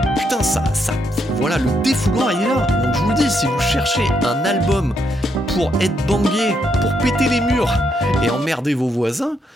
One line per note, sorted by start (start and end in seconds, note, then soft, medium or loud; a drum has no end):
0.00 0.12 C2 medium
0.00 0.26 G3 medium
0.00 0.26 C4 medium
0.00 0.26 D#4 medium
0.00 0.62 G4 medium
0.00 0.62 C5 medium
0.00 0.62 D#5 medium
0.00 kick medium
0.05 0.27 G4 medium
0.05 0.16 G5 medium
0.15 0.66 G5 loud
0.15 snare loud
0.15 closed hi-hat medium
0.28 snare soft
0.28 closed hi-hat soft
0.40 0.66 G3 medium
0.40 0.57 G3 medium
0.40 0.56 C4 medium
0.40 0.66 C4 medium
0.40 0.56 D#4 medium
0.40 0.66 D#4 medium
0.40 0.67 G4 medium
0.40 kick medium
0.40 open hi-hat medium
0.53 0.64 D#2 medium
0.53 closed hi-hat soft
0.65 0.89 G#1 loud
0.65 2.66 F#4 medium
0.65 2.66 G#4 medium
0.65 2.66 C5 medium
0.65 kick loud
0.65 closed hi-hat medium
0.91 1.36 G#1 medium
0.91 1.07 F#3 medium
0.91 1.07 C4 medium
0.91 1.07 D#4 medium
0.91 closed hi-hat medium
1.04 closed hi-hat soft
1.17 snare loud
1.17 closed hi-hat medium
1.29 1.52 G#3 medium
1.29 1.53 C4 medium
1.29 1.53 D#4 medium
1.29 1.53 F#4 medium
1.41 1.58 F#3 medium
1.41 1.58 C4 medium
1.41 1.57 D#4 medium
1.41 muted fingered electric bass stroke soft
1.41 closed hi-hat medium
1.55 1.66 C2 medium
1.55 snare soft
1.55 closed hi-hat soft
1.66 1.79 D#2 medium
1.66 1.90 G#3 loud
1.66 1.90 C4 medium
1.66 1.91 D#4 medium
1.66 1.91 F#4 loud
1.66 closed hi-hat medium
1.80 muted fingered electric bass stroke soft
1.92 2.15 G#1 medium
1.92 2.09 F#3 medium
1.92 2.08 C4 medium
1.92 2.08 D#4 medium
1.92 closed hi-hat medium
2.06 2.29 G#3 medium
2.06 2.29 C4 medium
2.06 2.29 D#4 medium
2.06 2.30 F#4 medium
2.06 kick medium
2.18 2.34 D#5 loud
2.18 snare loud
2.18 closed hi-hat medium
2.34 2.45 F5 loud
2.43 2.59 F#3 medium
2.43 2.59 G#3 medium
2.43 2.59 C4 medium
2.43 2.59 D#4 medium
2.43 2.60 F#4 medium
2.43 2.57 C5 medium
2.43 closed hi-hat medium
2.56 2.67 G#1 medium
2.56 2.69 F5 medium
2.56 closed hi-hat soft
2.68 2.91 G1 loud
2.68 3.30 G3 medium
2.68 3.30 B3 medium
2.68 3.31 D4 medium
2.68 3.31 F4 medium
2.68 4.70 F4 medium
2.68 8.46 G4 medium
2.68 4.70 B4 medium
2.68 2.83 F5 medium
2.68 kick medium
2.68 closed hi-hat medium
2.84 2.95 F5 medium
2.94 3.39 G1 medium
2.94 3.10 F3 medium
2.94 3.10 B3 medium
2.94 3.10 D4 medium
2.94 3.08 B4 medium
2.94 closed hi-hat soft
3.08 3.20 F5 medium
3.08 closed hi-hat soft
3.19 3.33 F5 medium
3.19 snare loud
3.19 closed hi-hat medium
3.33 3.45 F5 medium
3.33 closed hi-hat soft
3.45 3.61 F3 medium
3.45 3.61 B3 medium
3.45 3.60 D4 medium
3.45 3.58 B4 medium
3.45 muted fingered electric bass stroke soft
3.45 closed hi-hat medium
3.58 3.69 B1 medium
3.58 3.70 F5 loud
3.70 3.82 D2 loud
3.70 3.83 F5 loud
3.70 closed hi-hat medium
3.84 3.96 F5 medium
3.84 muted fingered electric bass stroke soft
3.95 4.18 G1 medium
3.95 4.12 F3 medium
3.95 4.11 B3 medium
3.95 4.11 D4 medium
3.95 4.09 B4 loud
3.95 closed hi-hat medium
4.08 4.31 G3 medium
4.08 4.31 B3 medium
4.08 4.32 D4 medium
4.08 4.32 F4 medium
4.08 4.21 F5 medium
4.08 kick medium
4.21 4.71 F5 loud
4.21 snare loud
4.21 closed hi-hat medium
4.34 closed hi-hat soft
4.46 4.63 F3 medium
4.46 4.71 G3 medium
4.46 4.71 B3 medium
4.46 4.62 B3 medium
4.46 4.72 D4 medium
4.46 4.62 D4 medium
4.46 4.72 F4 medium
4.46 closed hi-hat medium
4.60 4.71 G1 medium
4.60 snare soft
4.60 closed hi-hat soft
4.71 4.94 C2 loud
4.71 6.72 D#4 medium
4.71 6.72 C5 medium
4.71 kick loud
4.71 closed hi-hat medium
4.97 5.42 C2 medium
4.97 5.13 G3 medium
4.97 5.13 C4 medium
4.97 5.12 D#4 medium
4.97 closed hi-hat medium
5.10 closed hi-hat soft
5.23 snare loud
5.23 closed hi-hat medium
5.35 5.58 G3 medium
5.35 5.58 C4 medium
5.35 5.59 D#4 medium
5.35 5.59 G4 loud
5.48 5.64 G3 medium
5.48 5.64 C4 medium
5.48 5.63 D#4 medium
5.48 muted fingered electric bass stroke soft
5.48 closed hi-hat medium
5.61 5.72 D#2 medium
5.61 closed hi-hat soft
5.73 5.85 G2 loud
5.73 5.96 G3 loud
5.73 5.97 C4 medium
5.73 5.97 D#4 medium
5.73 5.97 F4 loud
5.73 closed hi-hat medium
5.87 muted fingered electric bass stroke soft
5.98 6.21 C2 medium
5.98 6.15 G3 medium
5.98 6.14 C4 medium
5.98 6.14 D#4 medium
5.98 closed hi-hat medium
6.11 6.34 G3 medium
6.11 6.35 C4 medium
6.11 6.35 D#4 medium
6.11 6.35 F4 loud
6.11 kick medium
6.24 6.38 D#5 loud
6.24 snare loud
6.24 closed hi-hat medium
6.38 6.50 F5 loud
6.38 snare soft
6.48 6.64 G3 medium
6.48 6.65 G3 medium
6.48 6.65 C4 medium
6.48 6.64 D#4 medium
6.48 6.65 D#4 medium
6.48 6.65 G4 medium
6.48 6.63 C5 medium
6.48 closed hi-hat medium
6.62 6.73 G#1 medium
6.62 6.75 F5 medium
6.62 closed hi-hat soft
6.73 6.97 G1 loud
6.73 7.36 G3 medium
6.73 7.36 B3 medium
6.73 7.36 D4 medium
6.73 8.46 F4 medium
6.73 7.36 F4 loud
6.73 8.46 B4 medium
6.73 6.88 F5 loud
6.73 kick loud
6.73 closed hi-hat medium
6.90 7.01 F5 medium
6.99 7.45 G1 loud
6.99 7.16 F3 medium
6.99 7.16 B3 medium
6.99 7.15 D4 medium
6.99 7.14 B4 medium
6.99 closed hi-hat medium
7.13 7.26 F5 loud
7.13 closed hi-hat soft
7.25 7.39 F5 medium
7.25 snare loud
7.25 closed hi-hat medium
7.38 7.52 F5 loud
7.38 closed hi-hat soft
7.50 7.67 F3 medium
7.50 7.66 B3 medium
7.50 7.66 D4 medium
7.50 7.64 B4 medium
7.50 muted fingered electric bass stroke soft
7.50 kick medium
7.50 closed hi-hat medium
7.63 7.74 B1 medium
7.63 7.77 F5 loud
7.75 7.87 D2 medium
7.75 7.89 F5 loud
7.75 kick medium
7.75 closed hi-hat medium
7.92 8.02 F5 medium
8.01 8.23 G1 loud
8.01 8.17 F3 medium
8.01 8.17 B3 medium
8.01 8.16 D4 medium
8.01 8.15 B4 medium
8.01 closed hi-hat medium
8.13 8.37 G3 medium
8.13 8.37 B3 medium
8.13 8.37 D4 medium
8.13 8.37 G4 medium
8.13 8.29 F5 medium
8.13 kick medium
8.13 snare soft
8.26 8.46 D5 medium
8.26 snare loud
8.26 closed hi-hat medium
8.39 snare soft
8.39 closed hi-hat soft